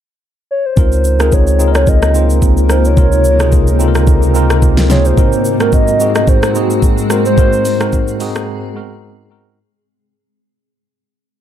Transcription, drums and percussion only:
0.77 kick loud
0.77 shaker medium
0.92 shaker soft
1.05 shaker loud
1.20 cross-stick medium
1.20 shaker medium
1.32 kick medium
1.32 shaker medium
1.47 shaker medium
1.60 shaker medium
1.75 cross-stick loud
1.75 shaker medium
1.87 kick loud
1.87 shaker medium
2.02 cross-stick medium
2.02 shaker medium
2.15 shaker medium
2.30 shaker medium
2.42 kick medium
2.42 shaker medium
2.57 shaker medium
2.70 cross-stick medium
2.70 shaker loud
2.85 shaker medium
2.97 kick loud
2.97 shaker medium
3.12 shaker medium
3.25 shaker medium
3.40 cross-stick medium
3.40 shaker medium
3.52 kick medium
3.52 shaker medium
3.67 shaker medium
3.80 shaker medium
3.95 cross-stick loud
3.95 shaker medium
4.07 kick loud
4.07 shaker medium
4.23 shaker medium
4.35 shaker medium
4.50 cross-stick loud
4.50 shaker medium
4.62 kick medium
4.62 shaker medium
4.77 snare medium
4.77 shaker medium
4.90 snare medium
4.90 shaker loud
5.05 shaker medium
5.18 kick loud
5.18 shaker medium
5.33 shaker soft
5.45 shaker loud
5.60 cross-stick medium
5.60 shaker medium
5.73 kick medium
5.73 shaker medium
5.88 shaker medium
6.00 shaker loud
6.15 cross-stick loud
6.15 shaker medium
6.28 kick loud
6.28 shaker medium
6.43 cross-stick loud
6.43 shaker medium
6.55 shaker medium
6.70 shaker medium
6.83 kick medium
6.83 shaker medium
6.98 shaker medium
7.10 cross-stick medium
7.10 shaker loud
7.25 shaker medium
7.38 kick loud
7.38 shaker medium
7.53 shaker medium
7.65 open hi-hat medium
7.65 shaker medium
7.80 cross-stick loud
7.80 shaker medium
7.93 kick medium
7.93 shaker medium
8.08 shaker medium
8.20 open hi-hat medium
8.20 shaker loud
8.35 cross-stick loud
8.35 shaker medium

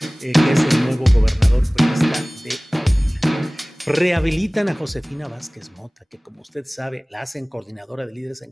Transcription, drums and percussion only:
0.20 shaker soft
0.34 snare loud
0.34 closed hi-hat medium
0.34 shaker medium
0.55 snare medium
0.55 shaker soft
0.71 snare soft
0.71 closed hi-hat medium
0.71 shaker medium
0.91 shaker soft
1.06 kick loud
1.06 closed hi-hat medium
1.06 shaker soft
1.28 closed hi-hat soft
1.28 shaker soft
1.42 kick medium
1.42 closed hi-hat medium
1.42 shaker medium
1.64 shaker soft
1.78 snare loud
1.78 closed hi-hat medium
1.78 shaker soft
2.01 snare medium
2.01 shaker soft
2.14 closed hi-hat medium
2.14 triangle medium
2.14 shaker medium
2.37 shaker soft
2.50 closed hi-hat medium
2.50 shaker soft
2.73 snare soft
2.73 shaker soft
2.86 kick loud
2.86 closed hi-hat medium
2.86 triangle medium
2.86 shaker medium
3.08 shaker soft
3.23 snare loud
3.23 closed hi-hat medium
3.23 shaker medium
3.45 shaker soft
3.59 closed hi-hat medium
3.59 shaker medium
3.79 closed hi-hat soft
3.79 triangle medium
3.79 shaker soft
3.95 closed hi-hat medium
3.95 shaker medium
4.16 kick loud
4.16 shaker soft
4.31 closed hi-hat medium
4.31 shaker loud
4.53 snare soft
4.53 shaker soft
4.67 snare loud
4.67 closed hi-hat medium
4.67 shaker soft
4.89 kick loud
4.89 shaker soft
5.04 snare loud
5.04 closed hi-hat medium
5.04 triangle medium
5.04 shaker medium
5.25 snare loud
5.25 closed hi-hat medium
5.25 shaker soft
5.40 snare loud
5.40 closed hi-hat medium
5.40 shaker soft
5.61 snare loud
5.61 closed hi-hat medium
5.61 shaker soft
5.76 closed hi-hat medium
5.76 shaker medium
5.97 shaker soft
6.12 snare loud
6.12 closed hi-hat medium
6.12 shaker soft
6.33 snare medium
6.33 shaker soft
6.47 snare loud
6.47 closed hi-hat medium
6.47 shaker medium
6.70 snare soft
6.70 shaker soft

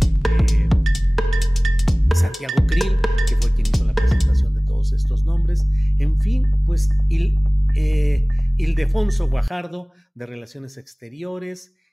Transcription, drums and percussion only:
0.02 kick medium
0.02 closed hi-hat medium
0.25 cross-stick loud
0.25 claves medium
0.39 kick loud
0.48 closed hi-hat medium
0.71 kick loud
0.86 claves soft
0.95 closed hi-hat medium
1.18 cross-stick loud
1.33 claves medium
1.42 closed hi-hat medium
1.56 closed hi-hat soft
1.65 claves medium
1.79 closed hi-hat soft
1.88 kick medium
1.88 closed hi-hat medium
2.11 cross-stick loud
2.34 closed hi-hat medium
2.49 claves medium
2.57 kick loud
2.72 claves medium
2.81 cross-stick medium
2.81 closed hi-hat medium
3.04 cross-stick loud
3.18 claves medium
3.27 closed hi-hat medium
3.42 closed hi-hat soft
3.65 closed hi-hat soft
3.74 kick medium
3.74 closed hi-hat medium
3.97 cross-stick loud
3.97 claves medium
4.11 kick loud
4.11 claves soft
4.21 closed hi-hat medium
4.58 claves soft
4.67 closed hi-hat soft
5.05 claves soft
5.13 closed hi-hat medium
5.28 closed hi-hat soft
5.36 claves medium
5.51 closed hi-hat soft
5.60 closed hi-hat medium
6.06 closed hi-hat soft
6.20 claves soft
6.44 claves soft
6.53 closed hi-hat medium
6.90 claves soft
6.99 closed hi-hat medium
7.14 closed hi-hat soft
7.37 closed hi-hat soft
7.46 closed hi-hat soft
7.69 claves medium
7.84 closed hi-hat soft
7.92 closed hi-hat medium
8.30 claves soft
8.39 closed hi-hat soft
8.77 claves soft
8.85 closed hi-hat soft
9.00 closed hi-hat soft
9.09 claves medium
9.23 closed hi-hat soft
9.32 closed hi-hat soft

